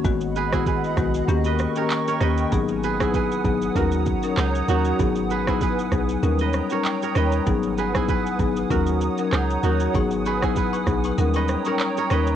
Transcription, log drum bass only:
X:1
M:4/4
L:1/16
Q:"Swing 16ths" 1/4=97
K:G#m
V:1 name="Log drum bass" clef=bass
G,,,6 B,,,2 D,,3 z3 D,,2 | G,,,6 G,,,2 D,,3 z C,,2 D,,2 | G,,,6 B,,,2 D,,3 z3 D,,2 | G,,,6 G,,,2 D,,3 z C,,2 D,,2 |
G,,,6 B,,,2 D,,3 z3 D,,2 |]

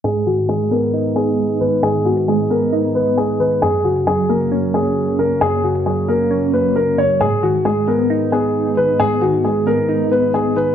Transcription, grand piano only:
X:1
M:4/4
L:1/8
Q:1/4=134
K:G#m
V:1 name="Grand piano"
G F G A2 G2 B | G F G A2 B G B | G F G A2 G2 A | G F G A2 B A c |
G F G A2 G2 B | G F G A2 B G B |]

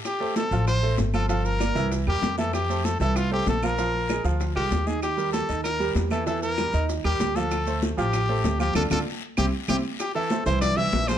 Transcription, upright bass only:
X:1
M:4/4
L:1/8
Q:1/4=193
K:F
V:1 name="Upright bass" clef=bass
z3 A,,,3 G,,,2- | G,,,3 C,,2 E,, F,,2- | F,,3 C,,3 B,,,2- | B,,,3 D,,2 C,, _E,,2- |
_E,,3 E,,3 =E,,2- | E,,3 _E,,2 E,, D,,2- | D,,3 A,,,3 D,,2 | D,, D,, z2 C,, z C,, z |
z3 C,,3 B,,,2 |]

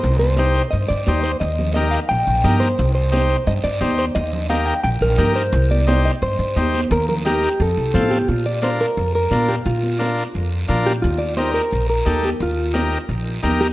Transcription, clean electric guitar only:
X:1
M:4/4
L:1/8
Q:1/4=175
K:Bb
V:1 name="Clean electric guitar"
c c3 e d2 c | e2 e f g3 c- | c c3 e d2 c | e2 f g g B2 c- |
c d2 e c4 | B B G2 A3 G | F d c B2 B2 G | F2 z4 z G |
F d c B2 B2 G | F2 z4 z G |]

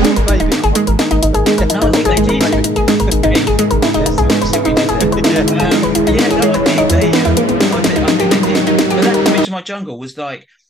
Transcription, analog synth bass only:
X:1
M:4/4
L:1/16
Q:1/4=127
K:G#m
V:1 name="Analog synth bass" clef=bass
z G,,, G,,, D,,, z G,,, z G,,, z G,,, G,,, G,,, z G,,, z G,,, | z G,,, G,,, D,,, z G,,, z G,,, z G,,, G,,, G,,, z G,,, z G,,, | z E,,, E,,, B,,, z E,,, z E,,, z E,,, E,,, E,,, z E,,, z E,,, | z E,,, E,,, B,,, z E,,, z E,,, z E,,, E,, E,,, z E,, z E,,, |
z D,,, D,,, C,, z D,,, z D,,, z D,,, D,,, D,,, z D,,, z D,,, |]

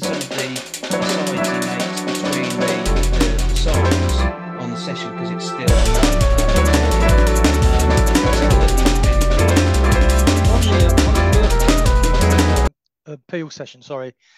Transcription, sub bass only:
X:1
M:4/4
L:1/8
Q:"Swing 16ths" 1/4=170
K:D
V:1 name="Sub bass" clef=bass
z8 | z8 | =F,,,4- F,,, =F,,2 =C,, | z8 |
D,,,4- D,,, D,,2 A,,,- | A,,,2 D,,3 z2 A,,, | =F,,,4- F,,, =F,,2 =C,,- | =C,,2 =F,,4 C,, F,, |
E,,,4- E,,, E,,2 B,,, |]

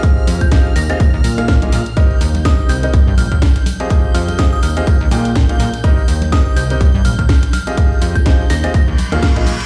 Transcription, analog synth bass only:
X:1
M:4/4
L:1/16
Q:"Swing 16ths" 1/4=124
K:Eb
V:1 name="Analog synth bass" clef=bass
z2 F,,3 z E,, z B,,, E,, B,,2 A,,, z B,, z | z2 E,,3 z C,, z C,, G,, B,,, E,, z4 | z2 F,,3 z E,, z B,,, E,, B,,2 A,,, z B,, z | z2 E,,3 z C,, z C,, G,, B,,, E,, z4 |
z2 F,,3 z E,, z B,,, E,, z E,, z B,,, z2 |]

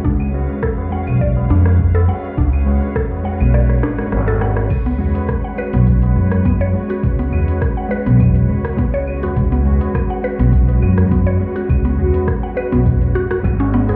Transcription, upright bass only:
X:1
M:4/4
L:1/16
Q:1/4=103
K:none
V:1 name="Upright bass" clef=bass
^C,,3 z4 B,,,3 ^E,,4 z2 | ^C,,3 z4 B,,,3 ^G,,,2 G,,,4 | ^C,,3 z4 B,,,3 ^F,,4 z2 | ^C,,3 z4 B,,,3 C,,6 |
^C,,3 z4 B,,,3 ^F,,4 z2 | ^C,,3 z4 B,,,3 ^G,,,2 G,,,4 |]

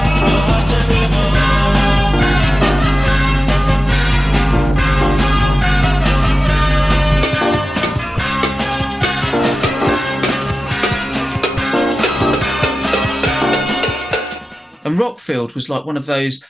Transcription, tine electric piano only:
X:1
M:4/4
L:1/16
Q:"Swing 16ths" 1/4=100
K:Gm
V:1 name="Tine electric piano"
z [B,DFG] z12 [B,DFB] z | z [B,DFG] z12 [B,DFB] z | z [B,DFG] z12 z2 | z [B,DFG] z12 [B,DFB] z |
z [B,DFG] z12 [B,DFB] z | z [B,DFG] z6 z [B,DFG] z6 |]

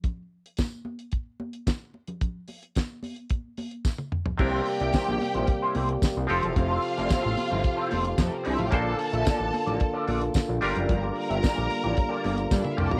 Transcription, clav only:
X:1
M:4/4
L:1/8
Q:1/4=111
K:Cmix
V:1 name="Clav"
z8 | z8 | [C,CDEB]6- [C,CDEB] [F,CFGA]- | [F,CFGA]6- [F,CFGA] z |
[B,,B,DAc]6- [B,,B,DAc] [G,DFGB]- | [G,DFGB]6- [G,DFGB] z |]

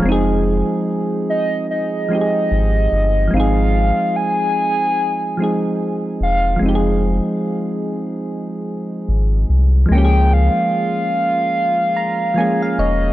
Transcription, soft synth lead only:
X:1
M:4/4
L:1/8
Q:"Swing 16ths" 1/4=73
K:Fm
V:1 name="Soft synth lead"
z3 e e4 | f2 a4 z f | z8 | g f6 e |]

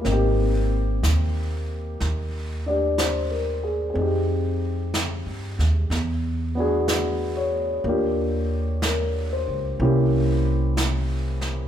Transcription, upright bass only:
X:1
M:4/4
L:1/8
Q:"Swing" 1/4=62
K:Ablyd
V:1 name="Upright bass" clef=bass
A,,,2 E,,2 E,,4 | F,,2- (3F,, G,, E,, =E,,4 | E,,3 _D,, C,,4 |]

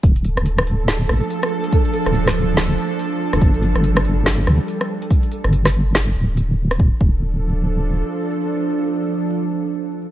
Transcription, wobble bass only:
X:1
M:4/4
L:1/16
Q:"Swing 16ths" 1/4=142
K:Dm
V:1 name="Wobble bass" clef=bass
D,,,3 D,,,6- D,,, A,,, z4 z | z3 D,,,6- D,,, z4 z D,,, | G,,,3 G,,,6- G,,, D,, z4 z | z3 G,,,6- G,,, D,,,6 |
D,,, z D,,,8- D,,,2 z4 | z16 |]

